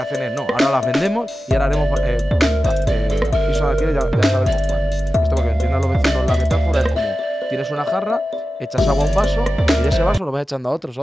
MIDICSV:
0, 0, Header, 1, 7, 480
1, 0, Start_track
1, 0, Tempo, 454545
1, 1592, Time_signature, 4, 2, 24, 8
1, 10747, End_track
2, 0, Start_track
2, 0, Title_t, "Kalimba"
2, 0, Program_c, 0, 108
2, 0, Note_on_c, 0, 74, 70
2, 107, Note_off_c, 0, 74, 0
2, 152, Note_on_c, 0, 72, 75
2, 497, Note_off_c, 0, 72, 0
2, 519, Note_on_c, 0, 74, 63
2, 611, Note_off_c, 0, 74, 0
2, 633, Note_on_c, 0, 76, 88
2, 827, Note_off_c, 0, 76, 0
2, 873, Note_on_c, 0, 76, 83
2, 1067, Note_off_c, 0, 76, 0
2, 1113, Note_on_c, 0, 74, 82
2, 1307, Note_off_c, 0, 74, 0
2, 1593, Note_on_c, 0, 76, 102
2, 1787, Note_off_c, 0, 76, 0
2, 1833, Note_on_c, 0, 74, 76
2, 2027, Note_off_c, 0, 74, 0
2, 2071, Note_on_c, 0, 72, 96
2, 2417, Note_off_c, 0, 72, 0
2, 2441, Note_on_c, 0, 74, 78
2, 2532, Note_off_c, 0, 74, 0
2, 2551, Note_on_c, 0, 76, 88
2, 2746, Note_off_c, 0, 76, 0
2, 2791, Note_on_c, 0, 76, 79
2, 2986, Note_off_c, 0, 76, 0
2, 3032, Note_on_c, 0, 74, 88
2, 3227, Note_off_c, 0, 74, 0
2, 3271, Note_on_c, 0, 74, 83
2, 3466, Note_off_c, 0, 74, 0
2, 3512, Note_on_c, 0, 76, 99
2, 3706, Note_off_c, 0, 76, 0
2, 3753, Note_on_c, 0, 74, 79
2, 3947, Note_off_c, 0, 74, 0
2, 3992, Note_on_c, 0, 72, 76
2, 4337, Note_off_c, 0, 72, 0
2, 4360, Note_on_c, 0, 74, 73
2, 4451, Note_off_c, 0, 74, 0
2, 4472, Note_on_c, 0, 76, 102
2, 4666, Note_off_c, 0, 76, 0
2, 4714, Note_on_c, 0, 76, 85
2, 4908, Note_off_c, 0, 76, 0
2, 4953, Note_on_c, 0, 74, 81
2, 5147, Note_off_c, 0, 74, 0
2, 5431, Note_on_c, 0, 76, 118
2, 5626, Note_off_c, 0, 76, 0
2, 5673, Note_on_c, 0, 74, 81
2, 5867, Note_off_c, 0, 74, 0
2, 5912, Note_on_c, 0, 72, 90
2, 6257, Note_off_c, 0, 72, 0
2, 6281, Note_on_c, 0, 74, 76
2, 6372, Note_off_c, 0, 74, 0
2, 6391, Note_on_c, 0, 76, 88
2, 6586, Note_off_c, 0, 76, 0
2, 6631, Note_on_c, 0, 76, 78
2, 6826, Note_off_c, 0, 76, 0
2, 6872, Note_on_c, 0, 74, 94
2, 7067, Note_off_c, 0, 74, 0
2, 7114, Note_on_c, 0, 74, 80
2, 7308, Note_off_c, 0, 74, 0
2, 7353, Note_on_c, 0, 76, 96
2, 7547, Note_off_c, 0, 76, 0
2, 7592, Note_on_c, 0, 74, 71
2, 7787, Note_off_c, 0, 74, 0
2, 7832, Note_on_c, 0, 72, 75
2, 8177, Note_off_c, 0, 72, 0
2, 8200, Note_on_c, 0, 74, 64
2, 8291, Note_off_c, 0, 74, 0
2, 8313, Note_on_c, 0, 76, 91
2, 8507, Note_off_c, 0, 76, 0
2, 8553, Note_on_c, 0, 76, 79
2, 8747, Note_off_c, 0, 76, 0
2, 8793, Note_on_c, 0, 74, 79
2, 8987, Note_off_c, 0, 74, 0
2, 9274, Note_on_c, 0, 76, 110
2, 9467, Note_off_c, 0, 76, 0
2, 9514, Note_on_c, 0, 74, 81
2, 9708, Note_off_c, 0, 74, 0
2, 9752, Note_on_c, 0, 72, 93
2, 10097, Note_off_c, 0, 72, 0
2, 10121, Note_on_c, 0, 74, 81
2, 10212, Note_off_c, 0, 74, 0
2, 10232, Note_on_c, 0, 76, 89
2, 10427, Note_off_c, 0, 76, 0
2, 10472, Note_on_c, 0, 76, 81
2, 10666, Note_off_c, 0, 76, 0
2, 10713, Note_on_c, 0, 74, 91
2, 10747, Note_off_c, 0, 74, 0
2, 10747, End_track
3, 0, Start_track
3, 0, Title_t, "Pan flute"
3, 0, Program_c, 1, 75
3, 0, Note_on_c, 1, 74, 103
3, 1070, Note_off_c, 1, 74, 0
3, 1832, Note_on_c, 1, 74, 85
3, 2510, Note_off_c, 1, 74, 0
3, 2553, Note_on_c, 1, 70, 85
3, 2780, Note_off_c, 1, 70, 0
3, 2793, Note_on_c, 1, 72, 80
3, 3021, Note_off_c, 1, 72, 0
3, 3032, Note_on_c, 1, 74, 82
3, 3260, Note_off_c, 1, 74, 0
3, 3273, Note_on_c, 1, 69, 90
3, 3501, Note_off_c, 1, 69, 0
3, 3512, Note_on_c, 1, 70, 116
3, 4430, Note_off_c, 1, 70, 0
3, 4473, Note_on_c, 1, 72, 94
3, 4701, Note_off_c, 1, 72, 0
3, 4713, Note_on_c, 1, 74, 80
3, 5390, Note_off_c, 1, 74, 0
3, 5672, Note_on_c, 1, 77, 82
3, 6350, Note_off_c, 1, 77, 0
3, 6392, Note_on_c, 1, 74, 100
3, 6620, Note_off_c, 1, 74, 0
3, 6632, Note_on_c, 1, 76, 83
3, 6860, Note_off_c, 1, 76, 0
3, 6873, Note_on_c, 1, 77, 81
3, 7100, Note_off_c, 1, 77, 0
3, 7113, Note_on_c, 1, 72, 88
3, 7341, Note_off_c, 1, 72, 0
3, 7352, Note_on_c, 1, 74, 101
3, 8750, Note_off_c, 1, 74, 0
3, 9512, Note_on_c, 1, 73, 84
3, 9639, Note_off_c, 1, 73, 0
3, 9639, Note_on_c, 1, 74, 84
3, 10190, Note_off_c, 1, 74, 0
3, 10233, Note_on_c, 1, 70, 89
3, 10460, Note_off_c, 1, 70, 0
3, 10473, Note_on_c, 1, 72, 83
3, 10701, Note_off_c, 1, 72, 0
3, 10712, Note_on_c, 1, 74, 84
3, 10747, Note_off_c, 1, 74, 0
3, 10747, End_track
4, 0, Start_track
4, 0, Title_t, "String section"
4, 0, Program_c, 2, 48
4, 9272, Note_on_c, 2, 55, 81
4, 9272, Note_on_c, 2, 67, 75
4, 9272, Note_on_c, 2, 70, 72
4, 9272, Note_on_c, 2, 74, 87
4, 10747, Note_off_c, 2, 55, 0
4, 10747, Note_off_c, 2, 67, 0
4, 10747, Note_off_c, 2, 70, 0
4, 10747, Note_off_c, 2, 74, 0
4, 10747, End_track
5, 0, Start_track
5, 0, Title_t, "Brass ensemble"
5, 0, Program_c, 3, 61
5, 9272, Note_on_c, 3, 38, 98
5, 9272, Note_on_c, 3, 46, 95
5, 9272, Note_on_c, 3, 55, 107
5, 9425, Note_off_c, 3, 38, 0
5, 9425, Note_off_c, 3, 46, 0
5, 9425, Note_off_c, 3, 55, 0
5, 10747, End_track
6, 0, Start_track
6, 0, Title_t, "808-style bass"
6, 0, Program_c, 4, 38
6, 1592, Note_on_c, 4, 31, 106
6, 2405, Note_off_c, 4, 31, 0
6, 2439, Note_on_c, 4, 38, 102
6, 2778, Note_off_c, 4, 38, 0
6, 2792, Note_on_c, 4, 31, 101
6, 3022, Note_off_c, 4, 31, 0
6, 3032, Note_on_c, 4, 31, 111
6, 3399, Note_on_c, 4, 33, 98
6, 3415, Note_off_c, 4, 31, 0
6, 3506, Note_off_c, 4, 33, 0
6, 3512, Note_on_c, 4, 31, 101
6, 4119, Note_on_c, 4, 29, 98
6, 4135, Note_off_c, 4, 31, 0
6, 4347, Note_off_c, 4, 29, 0
6, 4359, Note_on_c, 4, 43, 104
6, 4698, Note_off_c, 4, 43, 0
6, 4712, Note_on_c, 4, 31, 104
6, 5403, Note_off_c, 4, 31, 0
6, 5432, Note_on_c, 4, 38, 104
6, 6039, Note_on_c, 4, 41, 96
6, 6055, Note_off_c, 4, 38, 0
6, 6267, Note_off_c, 4, 41, 0
6, 6279, Note_on_c, 4, 36, 101
6, 6618, Note_off_c, 4, 36, 0
6, 6632, Note_on_c, 4, 38, 102
6, 6863, Note_off_c, 4, 38, 0
6, 6872, Note_on_c, 4, 38, 107
6, 7333, Note_off_c, 4, 38, 0
6, 9272, Note_on_c, 4, 31, 107
6, 10086, Note_off_c, 4, 31, 0
6, 10120, Note_on_c, 4, 38, 103
6, 10458, Note_off_c, 4, 38, 0
6, 10472, Note_on_c, 4, 31, 103
6, 10703, Note_off_c, 4, 31, 0
6, 10713, Note_on_c, 4, 31, 113
6, 10747, Note_off_c, 4, 31, 0
6, 10747, End_track
7, 0, Start_track
7, 0, Title_t, "Drums"
7, 154, Note_on_c, 9, 42, 84
7, 260, Note_off_c, 9, 42, 0
7, 394, Note_on_c, 9, 42, 82
7, 499, Note_off_c, 9, 42, 0
7, 518, Note_on_c, 9, 37, 92
7, 624, Note_off_c, 9, 37, 0
7, 632, Note_on_c, 9, 38, 118
7, 632, Note_on_c, 9, 42, 83
7, 737, Note_off_c, 9, 38, 0
7, 738, Note_off_c, 9, 42, 0
7, 874, Note_on_c, 9, 42, 78
7, 980, Note_off_c, 9, 42, 0
7, 1000, Note_on_c, 9, 38, 71
7, 1106, Note_off_c, 9, 38, 0
7, 1112, Note_on_c, 9, 42, 92
7, 1218, Note_off_c, 9, 42, 0
7, 1353, Note_on_c, 9, 46, 74
7, 1459, Note_off_c, 9, 46, 0
7, 1593, Note_on_c, 9, 42, 62
7, 1698, Note_off_c, 9, 42, 0
7, 1829, Note_on_c, 9, 42, 85
7, 1935, Note_off_c, 9, 42, 0
7, 2074, Note_on_c, 9, 42, 81
7, 2180, Note_off_c, 9, 42, 0
7, 2314, Note_on_c, 9, 42, 82
7, 2419, Note_off_c, 9, 42, 0
7, 2551, Note_on_c, 9, 38, 119
7, 2552, Note_on_c, 9, 42, 87
7, 2657, Note_off_c, 9, 38, 0
7, 2657, Note_off_c, 9, 42, 0
7, 2792, Note_on_c, 9, 42, 81
7, 2856, Note_off_c, 9, 42, 0
7, 2856, Note_on_c, 9, 42, 72
7, 2919, Note_off_c, 9, 42, 0
7, 2919, Note_on_c, 9, 42, 58
7, 2976, Note_off_c, 9, 42, 0
7, 2976, Note_on_c, 9, 42, 46
7, 3033, Note_off_c, 9, 42, 0
7, 3033, Note_on_c, 9, 42, 97
7, 3138, Note_off_c, 9, 42, 0
7, 3272, Note_on_c, 9, 42, 67
7, 3352, Note_off_c, 9, 42, 0
7, 3352, Note_on_c, 9, 42, 52
7, 3399, Note_on_c, 9, 37, 89
7, 3432, Note_off_c, 9, 42, 0
7, 3432, Note_on_c, 9, 42, 41
7, 3505, Note_off_c, 9, 37, 0
7, 3513, Note_off_c, 9, 42, 0
7, 3513, Note_on_c, 9, 42, 61
7, 3618, Note_off_c, 9, 42, 0
7, 3750, Note_on_c, 9, 42, 89
7, 3855, Note_off_c, 9, 42, 0
7, 3994, Note_on_c, 9, 42, 82
7, 4100, Note_off_c, 9, 42, 0
7, 4234, Note_on_c, 9, 42, 83
7, 4339, Note_off_c, 9, 42, 0
7, 4471, Note_on_c, 9, 38, 121
7, 4472, Note_on_c, 9, 42, 82
7, 4577, Note_off_c, 9, 38, 0
7, 4577, Note_off_c, 9, 42, 0
7, 4712, Note_on_c, 9, 42, 83
7, 4776, Note_off_c, 9, 42, 0
7, 4776, Note_on_c, 9, 42, 72
7, 4839, Note_off_c, 9, 42, 0
7, 4839, Note_on_c, 9, 42, 56
7, 4896, Note_off_c, 9, 42, 0
7, 4896, Note_on_c, 9, 42, 47
7, 4953, Note_off_c, 9, 42, 0
7, 4953, Note_on_c, 9, 42, 93
7, 5058, Note_off_c, 9, 42, 0
7, 5192, Note_on_c, 9, 42, 68
7, 5193, Note_on_c, 9, 46, 70
7, 5272, Note_off_c, 9, 42, 0
7, 5272, Note_on_c, 9, 42, 53
7, 5299, Note_off_c, 9, 46, 0
7, 5352, Note_off_c, 9, 42, 0
7, 5352, Note_on_c, 9, 42, 43
7, 5433, Note_off_c, 9, 42, 0
7, 5433, Note_on_c, 9, 42, 63
7, 5538, Note_off_c, 9, 42, 0
7, 5669, Note_on_c, 9, 42, 89
7, 5775, Note_off_c, 9, 42, 0
7, 5915, Note_on_c, 9, 42, 83
7, 6020, Note_off_c, 9, 42, 0
7, 6154, Note_on_c, 9, 42, 84
7, 6259, Note_off_c, 9, 42, 0
7, 6391, Note_on_c, 9, 38, 116
7, 6392, Note_on_c, 9, 42, 85
7, 6497, Note_off_c, 9, 38, 0
7, 6497, Note_off_c, 9, 42, 0
7, 6632, Note_on_c, 9, 42, 83
7, 6696, Note_off_c, 9, 42, 0
7, 6696, Note_on_c, 9, 42, 71
7, 6759, Note_off_c, 9, 42, 0
7, 6759, Note_on_c, 9, 42, 58
7, 6816, Note_off_c, 9, 42, 0
7, 6816, Note_on_c, 9, 42, 48
7, 6872, Note_off_c, 9, 42, 0
7, 6872, Note_on_c, 9, 42, 93
7, 6978, Note_off_c, 9, 42, 0
7, 7112, Note_on_c, 9, 42, 65
7, 7192, Note_off_c, 9, 42, 0
7, 7192, Note_on_c, 9, 42, 52
7, 7239, Note_on_c, 9, 37, 93
7, 7272, Note_off_c, 9, 42, 0
7, 7272, Note_on_c, 9, 42, 41
7, 7345, Note_off_c, 9, 37, 0
7, 7378, Note_off_c, 9, 42, 0
7, 9272, Note_on_c, 9, 49, 101
7, 9273, Note_on_c, 9, 42, 61
7, 9378, Note_off_c, 9, 42, 0
7, 9378, Note_off_c, 9, 49, 0
7, 9510, Note_on_c, 9, 46, 91
7, 9512, Note_on_c, 9, 42, 74
7, 9576, Note_off_c, 9, 42, 0
7, 9576, Note_on_c, 9, 42, 69
7, 9615, Note_off_c, 9, 46, 0
7, 9640, Note_off_c, 9, 42, 0
7, 9640, Note_on_c, 9, 42, 74
7, 9696, Note_off_c, 9, 42, 0
7, 9696, Note_on_c, 9, 42, 72
7, 9755, Note_off_c, 9, 42, 0
7, 9755, Note_on_c, 9, 42, 85
7, 9861, Note_off_c, 9, 42, 0
7, 9992, Note_on_c, 9, 37, 68
7, 9994, Note_on_c, 9, 42, 79
7, 10098, Note_off_c, 9, 37, 0
7, 10100, Note_off_c, 9, 42, 0
7, 10232, Note_on_c, 9, 38, 120
7, 10232, Note_on_c, 9, 42, 79
7, 10313, Note_off_c, 9, 42, 0
7, 10313, Note_on_c, 9, 42, 64
7, 10338, Note_off_c, 9, 38, 0
7, 10393, Note_off_c, 9, 42, 0
7, 10393, Note_on_c, 9, 42, 46
7, 10474, Note_off_c, 9, 42, 0
7, 10474, Note_on_c, 9, 42, 81
7, 10580, Note_off_c, 9, 42, 0
7, 10713, Note_on_c, 9, 42, 88
7, 10747, Note_off_c, 9, 42, 0
7, 10747, End_track
0, 0, End_of_file